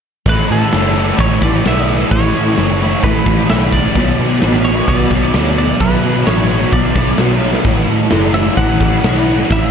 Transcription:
0.26 picked electric bass A1, distorted electric guitar A2 E3 A3, clean electric guitar B4, kick, crash
0.49 picked electric bass A2, clean electric guitar A4, crash
0.72 picked electric bass F#1, distorted electric guitar A2 E3 A3, snare, crash
0.96 distorted electric guitar E3 A3, crash
1.19 picked electric bass A1, clean electric guitar C#5, kick, crash
1.42 picked electric bass A1, distorted electric guitar E3 A3, clean electric guitar D5, kick, crash
1.65 picked electric bass B1, distorted electric guitar A2 E3 A3, clean electric guitar E5, snare, crash
1.88 crash
2.11 picked electric bass A1, distorted electric guitar A2 E3 A3, clean electric guitar C#5, kick, crash
2.35 picked electric bass A2, crash
2.56 picked electric bass F#1, distorted electric guitar A2 E3 A3, snare, crash
2.81 distorted electric guitar E3 A3, crash
3.03 picked electric bass A1, clean electric guitar B4, kick, crash
3.26 picked electric bass A1, distorted electric guitar E3 A3, kick, crash
3.49 picked electric bass B1, distorted electric guitar A2 E3 A3, clean electric guitar E5, snare, crash
3.72 clean electric guitar D5, kick, crash
3.95 picked electric bass B1, distorted electric guitar B2 F#3 B3, kick, crash
4.19 picked electric bass B2, crash
4.42 picked electric bass A1, distorted electric guitar B2 F#3 B3, snare, crash
4.65 distorted electric guitar F#3 B3, clean electric guitar C#5, crash
4.88 picked electric bass B1, clean electric guitar D5, kick, crash
5.11 picked electric bass B1, distorted electric guitar F#3 B3, kick, crash
5.34 picked electric bass D2, distorted electric guitar B2 F#3 B3, snare, crash
5.57 clean electric guitar D5, crash
5.80 picked electric bass B1, distorted electric guitar B2 F#3 B3, clean electric guitar B4, kick, crash
6.03 picked electric bass B2, crash
6.27 picked electric bass A1, distorted electric guitar B2 F#3 B3, clean electric guitar C#5, snare, crash
6.49 distorted electric guitar F#3 B3, crash
6.71 picked electric bass B1, clean electric guitar D5, kick, crash
6.95 picked electric bass B1, distorted electric guitar F#3 B3, kick, crash
7.18 picked electric bass B1, distorted electric guitar B2 F#3 B3, snare, crash
7.41 snare
7.53 snare
7.64 picked electric bass A1, distorted electric guitar A2 E3 A3, kick, crash
7.87 picked electric bass A2, crash
8.10 picked electric bass F#1, distorted electric guitar A2 E3 A3, snare, crash
8.34 distorted electric guitar E3 A3, clean electric guitar E5, crash
8.57 picked electric bass A1, clean electric guitar F#5, kick, crash
8.80 picked electric bass A1, distorted electric guitar E3 A3, kick, crash
9.03 picked electric bass B1, distorted electric guitar A2 E3 A3, snare, crash
9.28 crash
9.40 snare
9.50 picked electric bass A1, distorted electric guitar A2 E3 A3, clean electric guitar E5, kick, crash

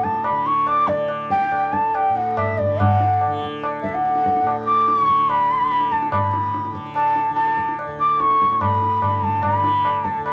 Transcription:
Already playing: tanpura D2 A2 D3
0.04 bansuri A5, tabla ke
0.14 tabla te
0.24 bansuri B5, tabla na
0.30 tanpura D3
0.46 bansuri C#6, tabla te
0.67 bansuri D6, tabla na
0.88 tanpura D3, bansuri D5, tabla ke
1.08 tabla na
1.30 bansuri G5, tabla ke
1.41 tabla te
1.49 tanpura D2, tabla na
1.73 bansuri A5, tabla ke
1.95 bansuri G5, tabla na
2.08 tanpura A2
2.15 bansuri F#5, tabla te
2.37 bansuri E5, tabla na, tabla ge
2.58 bansuri D5, tabla ge
2.66 tanpura D3
2.80 bansuri F#5, tabla na, tabla ge
3.00 tabla te
3.21 tabla na
3.26 tanpura D3
3.42 tabla ke
3.63 tabla na
3.82 tanpura D2, bansuri E5, tabla ke
3.94 bansuri F#5, tabla te
4.05 tabla te
4.15 tabla te
4.26 tabla ke
4.37 tabla te
4.42 tanpura A2
4.47 tabla na
4.66 bansuri D6, tabla te
4.88 bansuri D6, tabla te
4.99 tanpura D3, bansuri C#6, tabla te
5.08 tabla ke
5.19 tabla te
5.29 bansuri B5, tabla na
5.50 tabla te
5.58 tanpura D3
5.71 tabla te
5.81 tabla te
5.92 bansuri A5, tabla ke
6.02 tabla te
6.12 tanpura A2, bansuri B5, tabla na, tabla ge
6.33 tabla te
6.54 tabla te
6.65 tabla te
6.71 tanpura D3
6.75 tabla ke
6.86 tabla te
6.94 bansuri A5, tabla na
7.16 tabla te
7.28 tanpura D3
7.35 bansuri A5, tabla te
7.47 tabla te
7.57 tabla ke
7.69 tabla te
7.79 tabla na
7.85 tanpura D2
7.99 bansuri D6, tabla te
8.20 bansuri C#6, tabla te
8.31 tabla te
8.42 tanpura A2, tabla ke
8.51 tabla te
8.61 bansuri B5, tabla na, tabla ge
8.82 tabla te
9.01 tanpura D3, tabla na, tabla ge
9.22 bansuri A5, tabla ge
9.42 bansuri B5, tabla na, tabla ge
9.59 tanpura D3
9.64 tabla te
9.85 tabla na
10.04 bansuri A5, tabla ke
10.16 tanpura D2
10.25 bansuri B5, tabla na

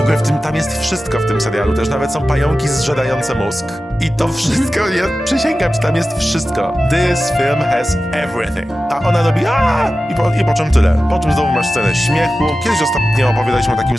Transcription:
Already playing: upright bass A1, hammered dulcimer F3, accordion A4, clarinet D5
0.19 hammered dulcimer F3 A3 D4 F4
0.49 upright bass D2, clarinet D5
0.67 clarinet C5
0.76 hammered dulcimer F3 A3 D4 F4
0.96 clarinet A#4
1.06 upright bass A1, clarinet A4
1.34 hammered dulcimer F3 A3 D4 F4, clarinet G4
1.52 clarinet A4
1.63 upright bass D2
1.90 hammered dulcimer F3 A3 D4 F4
2.19 upright bass C2, clarinet G4
2.36 clarinet A4
2.45 hammered dulcimer F3 A3 D4 F4
2.50 clarinet G4
2.66 clarinet A4
2.77 upright bass A#1, clarinet A#4
2.93 clarinet C5
3.04 hammered dulcimer F3 A#3 D4 F4, clarinet D5
3.21 clarinet A#4
3.33 upright bass F2
3.61 hammered dulcimer F3 A#3 D4 F4
3.90 upright bass A1
4.17 hammered dulcimer E3 A3 C4 E4
4.44 upright bass E2, clarinet D5
4.50 clarinet C5
4.65 clarinet D5
4.75 hammered dulcimer E3 A3 C4 E4, clarinet A4
4.93 clarinet A#4
5.04 upright bass D2, clarinet C5
5.20 clarinet D5
5.31 hammered dulcimer F3 A3 D4 F4
5.35 clarinet E5
5.49 clarinet D5
5.56 upright bass A1, clarinet E5
5.63 clarinet D5
5.71 clarinet E5
5.80 clarinet D5
5.86 hammered dulcimer F3 A3 D4 F4, clarinet E5
5.94 clarinet D5
6.03 clarinet E5
6.11 clarinet D5
6.16 upright bass D2
6.44 hammered dulcimer F3 A3 D4 F4
6.74 upright bass C2, clarinet E5
6.94 clarinet F5
7.01 hammered dulcimer F3 A3 D4 F4
7.05 clarinet C5
7.21 clarinet D5
7.30 upright bass A#1
7.34 clarinet F5
7.49 clarinet E5
7.57 hammered dulcimer F3 A#3 D4 F4
7.63 clarinet F5
7.78 clarinet A#4
7.88 upright bass F2
8.12 hammered dulcimer F3 A#3 D4 F4
8.44 upright bass D2
8.69 hammered dulcimer F3 A3 D4 F4
9.01 upright bass A1, clarinet F5
9.17 clarinet G5
9.27 hammered dulcimer F3 A3 D4 F4, clarinet D5
9.45 clarinet E5
9.56 upright bass D2, clarinet F5
9.71 clarinet D5
9.82 hammered dulcimer F3 A3 D4 F4, clarinet E5
9.97 clarinet F5
10.14 upright bass A1
10.40 hammered dulcimer F3 A3 D4 F4
10.70 upright bass D2
10.96 hammered dulcimer F3 A3 D4 F4
11.27 upright bass F2, clarinet G5
11.53 hammered dulcimer F3 A3 D4 F4, clarinet A5
11.83 upright bass A#1
12.08 hammered dulcimer F3 A#3 D4 F4
12.12 clarinet A#5
12.40 upright bass F2, clarinet C6
12.65 hammered dulcimer F3 A#3 D4 F4
12.69 clarinet A#5
12.96 upright bass A1, clarinet A5
13.24 hammered dulcimer E3 A3 C4 E4, clarinet G5
13.53 upright bass G1
13.68 upright bass A1
13.79 upright bass C2, hammered dulcimer E3 A3 C4 E4

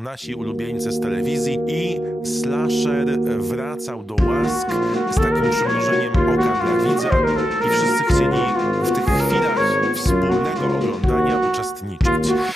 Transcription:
0.23 tuba D#2, trombone A#3, euphonium F#4
2.21 tuba D#2, trombone A#3, euphonium F#4
4.18 tuba D#2, flugelhorn F4, clarinet F4, kick
4.42 trombone A#3, euphonium F#4, flugelhorn F#4, clarinet F#4, snare
4.67 tuba A#1, flugelhorn F4, clarinet F4, snare
4.81 snare
4.92 trombone A#3, euphonium F#4, clarinet F#4, flugelhorn F#4, snare
5.06 snare
5.17 tuba D#2, flugelhorn A4, clarinet A4, kick
5.31 flugelhorn A#4, clarinet A#4
5.41 trombone A#3, euphonium F#4, clarinet A#4, flugelhorn A#4, snare
5.56 snare
5.65 tuba A#1, clarinet C#5, flugelhorn C#5, snare
5.80 snare
5.90 trombone A#3, euphonium F#4, snare
6.14 tuba D#2, flugelhorn F4, clarinet F4, kick
6.37 trombone A#3, flugelhorn F#4, clarinet F#4, euphonium F#4, snare
6.53 snare
6.60 tuba A#1, flugelhorn F4, clarinet F4
6.65 snare
6.77 snare
6.85 trombone A#3, flugelhorn F#4, clarinet F#4, euphonium F#4, snare
6.99 flugelhorn D#5, clarinet D#5, snare
7.10 tuba D#2, flugelhorn C5, clarinet C5, kick
7.23 clarinet A#4, flugelhorn A#4, snare
7.36 trombone A#3, euphonium F#4, flugelhorn A4, clarinet A4, snare
7.50 snare
7.60 tuba A#1, clarinet A#4, flugelhorn A#4, snare
7.74 snare
7.85 trombone A#3, euphonium F#4, snare
8.07 tuba C#2, clarinet F4, flugelhorn F4, kick
8.31 euphonium F4, flugelhorn F#4, clarinet F#4, snare
8.36 trombone B3
8.47 snare
8.55 flugelhorn F4, clarinet F4, snare
8.59 tuba G#1
8.72 snare
8.82 trombone B3, euphonium F4, flugelhorn F#4, clarinet F#4, snare
8.96 snare
9.06 tuba C#2, flugelhorn G#4, clarinet G#4, kick
9.20 flugelhorn A#4, clarinet A#4
9.30 trombone B3, euphonium F4, flugelhorn A#4, clarinet A#4, snare
9.44 snare
9.55 tuba G#1, clarinet C#5, flugelhorn C#5, snare
9.69 snare
9.82 trombone B3, euphonium F4, snare
9.95 snare
10.05 tuba F#2, flugelhorn F4, clarinet F4, kick
10.29 trombone A#3, clarinet F#4, flugelhorn F#4, euphonium F#4, snare
10.44 snare
10.54 tuba C#2, clarinet F4, flugelhorn F4, snare
10.68 snare
10.80 trombone A#3, euphonium F#4, snare
10.92 snare
11.04 tuba D#2, clarinet F#4, flugelhorn F#4, kick
11.28 trombone A#3, euphonium F#4, snare
11.41 snare
12.01 tuba D#2, clarinet F4, kick
12.05 flugelhorn F4
12.25 trombone A#3, clarinet F#4, euphonium F#4, snare
12.30 flugelhorn F#4
12.49 snare

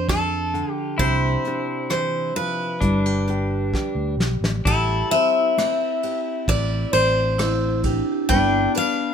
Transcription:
Already playing: fingered electric bass F2, vibraphone F3 D4, nylon-string guitar C4 A4, pedal steel guitar F4
0.09 steel-string acoustic guitar A4, kick, cross-stick, closed hi-hat
0.54 nylon-string guitar D3, closed hi-hat
0.71 steel-string acoustic guitar G4
0.98 fingered electric bass C2, nylon-string guitar C3 D4 G4, pedal steel guitar E4, steel-string acoustic guitar C5, kick, closed hi-hat
1.45 nylon-string guitar D4 G4, closed hi-hat
1.90 nylon-string guitar E3, steel-string acoustic guitar C5, cross-stick, closed hi-hat
2.36 nylon-string guitar F3, steel-string acoustic guitar B4, closed hi-hat
2.81 fingered electric bass G1, nylon-string guitar G3 E4, pedal steel guitar D4, kick, closed hi-hat
3.06 nylon-string guitar G4
3.28 vibraphone G4, nylon-string guitar G4, closed hi-hat
3.74 nylon-string guitar G4, kick, snare
3.95 fingered electric bass D2
4.17 fingered electric bass B1, snare
4.41 fingered electric bass A1, snare
4.65 fingered electric bass A1, nylon-string guitar A2 G4, pedal steel guitar E4, steel-string acoustic guitar A4, kick, ride
5.11 vibraphone C4, nylon-string guitar C5, steel-string acoustic guitar E5, ride
5.39 vibraphone E4
5.57 nylon-string guitar A3, cross-stick, ride
6.03 nylon-string guitar G4, ride
6.48 fingered electric bass A1, nylon-string guitar E3, steel-string acoustic guitar D5, kick, ride
6.93 fingered electric bass A1, nylon-string guitar C4, steel-string acoustic guitar C5, ride
7.01 pedal steel guitar D4
7.38 nylon-string guitar A3, vibraphone E4, cross-stick, ride
7.83 vibraphone D4, nylon-string guitar G4, kick, ride
8.12 vibraphone G4
8.29 fingered electric bass G1, nylon-string guitar G3 B4, vibraphone B3, pedal steel guitar D4, steel-string acoustic guitar G5, kick, ride
8.75 nylon-string guitar B4, steel-string acoustic guitar F5, ride

